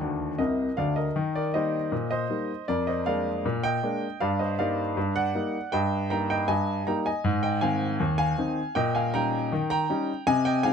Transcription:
Already playing: D#2 D#3 A#4 D#5
0.01 D2 D3
0.38 C2 C3 A#4 D#5
0.77 D2 D3 D5 F5
0.96 A#4 D#5
1.16 D#3
1.35 A#4 D5
1.54 G3 A#3 D#4 C5 D#5
1.92 A#2
2.11 C5 D#5
2.29 G3 A#3 D#4
2.68 F2 A#4 D5
2.87 C5 D#5
3.06 G#3 A#3 D4 D5 F5
3.45 A#2
3.63 D#5 G5
3.83 G#3 A#3 D4
4.20 G2 D5 F5
4.39 C5 D#5
4.59 G3 A#3 D#4 D5 F5
4.97 G2
5.16 D5 F#5
5.35 G3 A#3 D#4
5.72 G2 D#5 G5
6.10 G3 A#3 D#4 G5 A#5
6.30 D#5 G5
6.48 G2 D#5 G#5
6.87 G3 A#3 D#4 G5 A#5
7.06 D#5 G#5
7.24 G#2
7.43 D#5 G5
7.61 D#3 C4 D#4 F5 G#5
8.00 D#2
8.18 F5 G#5
8.38 D#3 C4 D#4
8.75 A#2 D#5 G5
8.95 F5 G#5
9.14 G3 C#4 D#4 G5 A#5
9.52 D#3
9.70 G5 A#5
9.89 G3 C#4 D#4
10.27 C3 D#5 G#5
10.45 D#5 G5
10.63 G#3 C4 D#4 F5 G#5

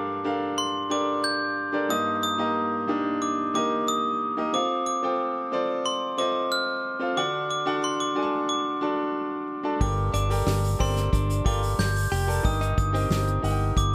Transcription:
Already playing: G2 D4 G4 A4 A#4 D5 F5 D6
0.24 D4 G4 A4 A#4 F5
0.58 C6
0.90 D4 G4 A4 A#4 D5 D6
1.24 G6
1.72 D4 G4 A4 A#4 D5
1.89 G2 A#3 D#4 G4 A#4 D#5 D#6
2.23 D#6
2.38 A#3 D#4 G4 A#4 D#5
2.87 A#3 D4 D#4 G4 A#4
3.22 D6
3.54 A#3 D#4 G4 A#4 D#5 D6
3.88 D#6
4.37 A#3 D#4 G4 A#4 D#5
4.53 C4 F4 A4 C5 F5 D6
4.86 D6
5.03 C4 F4 A4 C5 G5
5.52 C4 F4 A4 C5 D5
5.86 C6
6.18 C4 F4 A4 C5 D#5 D6
6.52 F6
6.99 C4 F4 A4 C5 F5
7.16 D3 D4 F#4 A4 D5 F#5 D6
7.51 D6
7.66 D4 F#4 A4 D5 F#5
7.84 C6
8.00 D6
8.15 D4 F#4 A4 D5 G#5
8.23 A5
8.49 D6
8.81 D4 F#4 A4 D5 A5
9.63 D4 F#4 A4 D5 A5
9.80 G1 G2 G4 A4 A#4 D5 G5 D6, kick, open hi-hat
9.97 open hi-hat
10.14 G1 D4 D6, hi-hat pedal, open hi-hat
10.30 G4 A4 A#4 D5 G5, hi-hat pedal, open hi-hat
10.47 G1, snare, hi-hat pedal, open hi-hat
10.64 hi-hat pedal, open hi-hat
10.79 G1 C4 G4 A4 A#4 D5 G5 C6, kick, hi-hat pedal, open hi-hat
10.96 snare, hi-hat pedal, open hi-hat
11.13 G1 D4, kick, hi-hat pedal, open hi-hat
11.29 hi-hat pedal, open hi-hat
11.44 G1 F4 G4 A4 A#4 D5 G5 D6, kick, hi-hat pedal, open hi-hat
11.63 hi-hat pedal, open hi-hat
11.79 G1 G6, snare, hi-hat pedal, open hi-hat
11.95 hi-hat pedal, open hi-hat
12.12 F1 G4, hi-hat pedal, open hi-hat
12.27 G4 A4 A#4 D5 A5, hi-hat pedal, open hi-hat
12.43 G1 G2 D#4 G4 A#4 D#5 G5 D#6, kick, hi-hat pedal, open hi-hat
12.61 D#4, hi-hat pedal, open hi-hat
12.78 G1 D#6, kick, hi-hat pedal, open hi-hat
12.93 C4 D#4 G4 A#4 D#5 G5, hi-hat pedal, open hi-hat
13.10 G1, snare, hi-hat pedal, open hi-hat
13.27 hi-hat pedal
13.42 G1 D#4 G4 A#4 D#5 F#5, hi-hat pedal, open hi-hat
13.50 G5
13.60 open hi-hat
13.77 G1 D6, kick, hi-hat pedal, open hi-hat

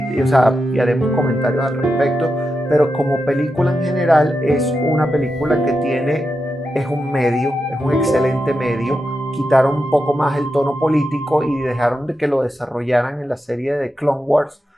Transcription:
Already playing: C3 G#3 F4 F5
0.17 C3
1.00 A3 C5
1.83 A3 F4 D5
2.66 C5
3.55 C3 D5
4.50 B3 D5
4.74 F5
5.00 E5
5.50 B3 F4 D5
6.65 G5
7.80 C3 C6
7.87 G3
7.93 E4
8.00 G4
8.07 C5
8.14 E5

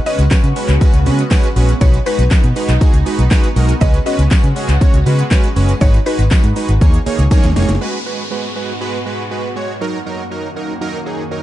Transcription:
Already playing: C#3 G#3 B3 F#4
0.06 G#3 C#4 F#4 B4 D#5, open hi-hat, tambourine, shaker
0.19 C#2, closed hi-hat, tambourine, shaker
0.31 G#3 C#4 F#4 B4, kick, snare, clap, tambourine, shaker
0.44 C#3, closed hi-hat, shaker
0.56 G#3 C#4 F#4 B4, open hi-hat, tambourine, shaker
0.68 C#2, clap, closed hi-hat, shaker
0.81 G#3 C#4 F#4 B4, kick, tambourine, shaker
0.94 C#2, closed hi-hat, shaker
1.06 C#3 G#3 C#4 F#4 B4, open hi-hat, tambourine, shaker
1.19 closed hi-hat, shaker
1.31 G#3 C#4 F#4 B4, kick, snare, clap, tambourine, shaker
1.44 closed hi-hat, shaker
1.56 A#1 G#3 C#4 F#4 B4, open hi-hat, tambourine, shaker
1.69 closed hi-hat, shaker
1.81 B1 G#3 B3 D#4 F#4 B4 C#5, kick, tambourine, shaker
1.94 closed hi-hat, shaker
2.06 G#3 D#4 F#4 B4, open hi-hat, tambourine, shaker
2.19 B1, closed hi-hat, shaker
2.31 G#3 D#4 F#4 B4, kick, snare, clap, tambourine, shaker
2.44 B2, closed hi-hat, shaker
2.56 G#3 D#4 F#4 B4, open hi-hat, tambourine, shaker
2.69 B1, clap, closed hi-hat, tambourine, shaker
2.81 G#3 D#4 F#4 G#4, kick, tambourine, shaker
2.94 C#2, closed hi-hat, shaker
3.06 G#3 D#4 F#4 B4, open hi-hat, tambourine, shaker
3.19 B1, closed hi-hat, shaker
3.31 G#3 D#4 F#4 B4, kick, snare, clap, tambourine, shaker
3.44 closed hi-hat, shaker
3.56 B1 G#3 D#4 F#4 A#4, open hi-hat, tambourine, shaker
3.68 closed hi-hat, tambourine, shaker
3.81 C#2 C#3 G#3 C#4 F#4 B4 D#5, kick, tambourine, shaker
3.94 closed hi-hat, tambourine, shaker
4.06 G#3 C#4 F#4 B4 D#5, open hi-hat, tambourine, shaker
4.19 C#2, closed hi-hat, tambourine, shaker
4.31 G#3 C#4 F#4 B4, kick, snare, clap, tambourine, shaker
4.44 C#3, closed hi-hat, shaker
4.56 G#3 C#4 F#4 G#4, open hi-hat, tambourine, shaker
4.68 C#2, clap, closed hi-hat, tambourine, shaker
4.81 G#3 C#4 F#4 C#5, kick, tambourine, shaker
4.94 C#2, closed hi-hat, shaker
5.06 C#3 G#3 C#4 F#4 B4, open hi-hat, tambourine, shaker
5.19 closed hi-hat, shaker
5.31 G#3 C#4 F#4 B4, kick, snare, clap, tambourine, shaker
5.44 closed hi-hat, shaker
5.56 F#1 G#3 C#4 F#4 B4, open hi-hat, tambourine, shaker
5.69 closed hi-hat, tambourine, shaker
5.81 G#1 G#3 D#4 F#4 B4 C#5, kick, tambourine, shaker
5.94 closed hi-hat, shaker
6.06 G#3 D#4 F#4 B4, open hi-hat, tambourine, shaker
6.19 G#1, closed hi-hat, tambourine, shaker
6.31 G#3 D#4 F#4 B4, kick, snare, clap, tambourine, shaker
6.44 G#2, closed hi-hat, shaker
6.56 G#3 D#4 F#4 B4, open hi-hat, tambourine, shaker
6.69 G#1, closed hi-hat, shaker
6.81 D#2 A#3 D#4 G#4 C#5, kick, tambourine, shaker
6.94 closed hi-hat, shaker
7.06 A#3 D#4 G#4 C#5, muted fingered electric bass stroke, open hi-hat, tambourine, shaker
7.19 C#2, closed hi-hat, shaker
7.31 A#3 D#4 G#4 C#5, kick, snare, tambourine, shaker
7.37 snare
7.44 D#2, snare, closed hi-hat, shaker
7.50 snare
7.56 F1 A#3 D#4 G#4 C#5, snare, open hi-hat, tambourine, shaker
7.62 snare
7.69 F#1, snare, closed hi-hat, tambourine, shaker
7.75 snare
7.81 G#2 G#3 B3 F#4 B4, downlifter
8.06 G#3 F#4 B4
8.31 G#3 F#4 B4
8.56 G#3 F#4 B4
8.81 G#3 F#4 B4
9.06 G#3 F#4 B4
9.31 G#3 F#4 B4
9.56 G#3 F#4 C#5
9.81 F#2 D#3 F#3 A#3 D#4 A#4
10.06 F#3 D#4 A#4
10.31 F#3 D#4 A#4
10.56 F#3 D#4 A#4
10.81 F#3 D#4 A#4
11.06 F#3 D#4 G#4
11.31 F#3 D#4 A#4

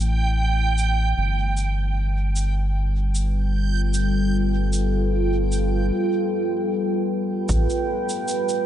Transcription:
Already playing: A1 A3 E4 B4 C5 G5
0.78 shaker
1.17 G1 G3
1.54 F4, shaker
1.96 A4
2.36 shaker
3.15 shaker
3.94 shaker
4.73 shaker
5.52 shaker
7.49 A1 A3, kick, shaker
7.70 shaker
7.78 E4
8.09 shaker
8.28 shaker
8.49 shaker

